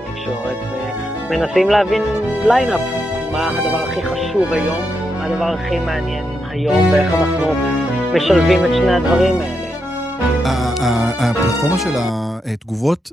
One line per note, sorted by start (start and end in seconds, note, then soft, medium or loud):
0.05 0.14 A1 medium
0.05 0.13 A2 medium
0.05 0.25 C#3 soft
0.05 2.19 A3 medium
0.05 0.13 C#4 medium
0.05 0.14 E4 soft
0.05 2.18 E4 medium
0.05 0.42 E4 soft
0.05 0.78 C#5 medium
0.05 0.78 A5 medium
0.05 0.14 A5 medium
0.05 0.42 C#6 soft
0.24 0.32 A1 medium
0.24 0.32 A2 soft
0.24 0.34 E3 soft
0.24 0.32 C#4 soft
0.24 0.32 E4 soft
0.24 0.32 A5 soft
0.42 0.50 A1 medium
0.42 0.50 A2 medium
0.42 0.79 E3 soft
0.42 0.49 C#4 soft
0.42 0.50 E4 medium
0.42 0.61 E4 medium
0.42 0.51 A5 soft
0.42 1.26 C#6 medium
0.60 0.68 A1 medium
0.60 0.68 A2 medium
0.60 0.68 C#4 soft
0.60 1.14 C#4 medium
0.60 0.68 E4 soft
0.60 0.68 A5 medium
0.78 0.86 A1 medium
0.78 0.86 A2 medium
0.78 1.17 C#3 medium
0.78 0.86 C#4 medium
0.78 0.86 E4 medium
0.78 1.15 F#5 medium
0.78 0.98 A5 medium
0.78 0.86 A5 soft
0.96 1.05 A1 medium
0.96 1.04 A2 medium
0.96 1.05 C#4 soft
0.96 1.05 E4 soft
0.96 1.16 G#5 medium
0.96 1.05 A5 soft
1.14 1.22 C#2 medium
1.14 1.23 C#2 medium
1.14 1.34 E3 medium
1.14 1.22 C#4 medium
1.14 1.54 C#4 medium
1.14 1.22 E4 medium
1.14 1.69 E5 medium
1.14 1.53 A5 medium
1.14 1.23 A5 medium
1.33 1.40 C#2 medium
1.33 1.41 C#2 medium
1.33 1.53 D3 medium
1.33 1.41 C#4 medium
1.33 1.40 E4 medium
1.33 1.41 A5 medium
1.51 1.58 C#2 medium
1.51 1.59 C#2 medium
1.51 1.86 C#3 medium
1.51 1.58 C#4 medium
1.51 1.59 E4 medium
1.51 1.86 E4 medium
1.51 1.59 A5 medium
1.51 1.86 B5 medium
1.51 1.69 C#6 medium
1.68 1.76 C#2 medium
1.68 1.76 C#4 soft
1.68 1.75 E4 medium
1.68 1.87 A4 medium
1.68 1.76 A5 medium
1.68 1.87 E6 medium
1.86 1.93 C#2 medium
1.86 1.94 C#2 medium
1.86 2.22 E3 medium
1.86 1.94 C#4 medium
1.86 2.22 E4 medium
1.86 1.94 E4 medium
1.86 2.13 C#5 medium
1.86 1.94 A5 medium
1.86 2.22 A5 medium
1.86 2.22 E6 medium
2.04 2.12 C#2 medium
2.04 2.11 C#4 medium
2.04 2.11 E4 medium
2.04 2.12 A5 medium
2.13 2.17 D5 medium
2.22 2.30 E1 medium
2.22 2.30 E2 medium
2.22 3.27 E3 medium
2.22 3.28 B3 medium
2.22 2.30 B3 medium
2.22 3.27 E4 medium
2.22 2.29 G4 medium
2.22 4.21 G4 medium
2.22 3.28 E5 loud
2.22 3.27 G5 medium
2.22 2.30 G5 medium
2.22 3.31 B5 medium
2.40 2.48 E1 medium
2.40 2.47 E2 medium
2.40 2.47 B3 medium
2.40 2.47 G4 medium
2.40 2.47 G5 medium
2.58 2.66 E1 medium
2.58 2.66 E2 medium
2.58 2.66 B3 medium
2.58 2.65 G4 medium
2.58 2.66 G5 medium
2.76 2.83 E1 medium
2.76 2.84 E2 medium
2.76 2.83 B3 medium
2.76 2.84 G4 medium
2.76 2.83 G5 medium
2.93 3.02 E1 medium
2.93 3.01 E2 medium
2.93 3.02 B3 medium
2.93 3.02 G4 medium
2.93 3.02 G5 medium
3.12 3.19 E1 medium
3.12 3.19 E2 medium
3.12 3.20 B3 medium
3.12 3.21 G4 medium
3.12 3.20 G5 medium
3.30 3.38 E1 medium
3.30 3.38 E2 medium
3.30 4.01 E3 medium
3.30 4.21 C4 medium
3.30 3.38 C4 medium
3.30 4.02 E4 medium
3.30 3.38 G4 medium
3.30 4.02 G5 loud
3.30 4.02 G5 medium
3.30 3.39 G5 medium
3.30 4.02 C6 medium
3.48 3.56 E1 medium
3.48 3.56 E2 medium
3.48 3.56 C4 medium
3.48 3.56 G4 medium
3.48 3.57 G5 medium
3.66 3.73 E1 medium
3.66 3.74 E2 medium
3.66 3.74 C4 medium
3.66 3.74 G4 medium
3.66 3.76 G5 medium
3.84 3.92 E1 medium
3.84 3.92 E2 medium
3.84 3.92 C4 medium
3.84 3.92 G4 medium
3.84 3.93 G5 medium
4.02 4.10 E1 medium
4.02 4.10 E2 medium
4.02 4.39 E3 medium
4.02 4.10 C4 medium
4.02 4.38 E4 medium
4.02 4.10 G4 medium
4.02 4.38 C5 medium
4.02 4.39 G5 medium
4.02 4.11 G5 medium
4.02 4.39 C6 medium
4.21 4.28 E1 medium
4.21 4.28 E2 medium
4.21 4.28 C4 medium
4.21 4.28 G4 medium
4.21 4.29 G5 medium
4.38 4.74 F1 medium
4.38 4.73 F2 medium
4.38 4.78 F3 medium
4.38 4.73 B3 medium
4.38 4.74 B3 medium
4.38 4.73 D4 medium
4.38 4.74 F4 medium
4.38 4.73 G#4 medium
4.38 4.94 D5 loud
4.38 4.78 G#5 medium
4.38 4.74 G#5 medium
4.38 4.74 B5 medium
4.75 5.52 F#1 medium
4.75 5.52 F#2 medium
4.75 5.14 F#3 medium
4.75 5.13 B3 medium
4.75 5.16 D4 medium
4.75 5.14 D4 medium
4.75 5.13 F#4 medium
4.75 5.13 F#5 medium
4.75 5.14 F#5 medium
4.75 5.15 B5 medium
4.95 5.14 A4 medium
5.13 5.52 F#3 medium
5.13 5.52 C#4 medium
5.13 5.52 E4 medium
5.13 5.52 A#4 medium
5.13 5.51 F#5 medium
5.13 5.51 C#6 medium
5.51 6.49 B1 medium
5.51 6.49 B2 medium
5.51 5.58 B2 soft
5.51 6.47 F#3 medium
5.51 6.49 B3 medium
5.51 5.87 B3 medium
5.51 6.49 D4 medium
5.51 6.47 D4 medium
5.51 5.87 D4 medium
5.51 6.28 B4 medium
5.51 6.47 F#5 medium
5.51 6.47 B5 medium
5.60 5.66 B2 soft
5.67 5.73 B2 soft
5.74 5.80 B2 soft
5.81 5.88 B2 soft
5.90 6.09 F#4 medium
5.96 6.02 B2 soft
6.04 6.10 B2 medium
6.11 6.18 B2 medium
6.11 6.29 D4 medium
6.20 6.25 B2 medium
6.26 6.33 B2 medium
6.26 6.48 C#4 medium
6.34 6.40 B2 medium
6.41 6.48 B2 medium
6.48 6.55 B2 medium
6.48 6.68 B3 medium
6.56 6.63 B2 medium
6.68 7.06 F#2 loud
6.68 7.06 F#3 medium
6.68 7.11 F#3 medium
6.68 7.06 F#4 medium
6.68 7.11 F#4 medium
6.68 7.06 F#4 medium
6.68 7.11 F#5 loud
6.68 7.06 F#5 medium
6.68 7.06 F#5 loud
7.08 7.38 E2 medium
7.08 7.16 E3 medium
7.08 7.39 E3 medium
7.08 7.22 E3 medium
7.08 7.38 E3 medium
7.08 7.38 E4 medium
7.08 7.39 E4 medium
7.08 7.38 E5 medium
7.08 7.16 E5 medium
7.37 7.48 D3 medium
7.37 7.47 D3 medium
7.37 7.48 D3 medium
7.37 7.48 D4 medium
7.37 7.49 D4 medium
7.37 7.43 D4 medium
7.37 7.43 D5 medium
7.37 7.48 D5 medium
7.37 7.43 D5 medium
7.47 7.86 C#2 medium
7.47 7.86 C#3 medium
7.47 7.89 C#3 medium
7.47 7.87 C#3 medium
7.47 7.86 C#4 medium
7.47 7.88 C#4 medium
7.47 7.86 C#5 loud
7.47 7.87 C#5 medium
7.47 7.90 C#5 medium
7.86 7.95 B1 medium
7.86 8.16 B2 medium
7.86 8.18 B2 medium
7.86 7.95 B2 medium
7.86 8.16 B3 medium
7.86 8.15 B3 medium
7.86 8.17 B3 medium
7.86 8.18 B4 medium
7.86 8.17 B4 loud
7.86 8.16 B4 medium
8.16 8.26 D3 medium
8.16 8.28 D3 medium
8.16 8.21 D3 medium
8.16 8.26 D3 medium
8.16 8.25 D4 medium
8.16 8.26 D4 medium
8.16 8.27 D4 medium
8.16 8.25 D5 medium
8.16 8.28 D5 medium
8.16 8.27 D5 medium
8.25 8.64 E2 medium
8.25 8.64 E3 medium
8.25 8.67 E3 medium
8.25 8.65 E3 medium
8.25 8.64 E4 medium
8.25 8.64 E5 medium
8.25 8.67 E5 medium
8.25 8.65 E5 loud
8.63 9.03 B1 medium
8.63 9.03 B2 medium
8.63 9.03 B3 medium
8.63 9.04 B3 medium
8.63 9.03 B3 medium
8.63 9.04 B4 medium
8.63 9.03 B4 medium
9.03 9.36 E1 medium
9.03 9.36 E2 medium
9.03 9.17 C#3 medium
9.03 9.22 F#3 medium
9.03 9.17 A#3 medium
9.03 9.22 A#3 medium
9.03 9.17 C#4 medium
9.03 9.22 C#4 medium
9.03 9.17 C#4 medium
9.03 9.17 F#4 medium
9.03 9.43 F#4 medium
9.03 9.18 A#4 medium
9.03 9.43 F#5 loud
9.03 9.22 F#6 medium
9.42 9.71 E4 medium
9.42 9.71 E5 medium
9.72 9.77 D4 medium
9.72 9.82 D5 medium
9.81 10.22 C#4 medium
9.81 10.19 C#5 loud
10.19 10.51 D2 medium
10.19 10.52 D2 medium
10.19 10.33 D3 medium
10.19 10.38 F#3 medium
10.19 10.33 B3 medium
10.19 10.38 B3 medium
10.19 10.50 B3 medium
10.19 10.38 D4 medium
10.19 10.33 F#4 medium
10.19 10.33 B4 medium
10.19 10.48 B4 loud
10.19 10.38 F#6 medium
10.48 10.58 D4 medium
10.48 10.58 D5 medium
10.57 10.99 F#4 loud
10.57 10.96 F#5 loud
10.95 11.35 D4 medium
10.95 11.35 D5 loud
11.34 11.67 C#2 medium
11.34 12.08 C#3 medium
11.34 11.53 E3 medium
11.34 11.48 A#3 medium
11.34 12.08 A#3 medium
11.34 12.08 C#4 medium
11.34 11.53 C#4 medium
11.34 12.08 E4 medium
11.34 11.53 E4 medium
11.34 11.73 A#4 loud
11.34 11.49 C#5 medium
11.34 11.72 A#5 loud
11.34 11.53 E6 medium
11.73 12.04 G#4 medium
11.73 12.02 G#5 loud
12.02 12.10 F#4 medium
12.02 12.10 F#5 medium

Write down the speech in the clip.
תקשורת, ומנסים להבין ליינאפ, מה הדבר הכי חשוב היום, מה הדבר הכי מעניין היום, ואיך אנחנו משלבים את שני הדברים האלה. הפלטפורמה של התגובות,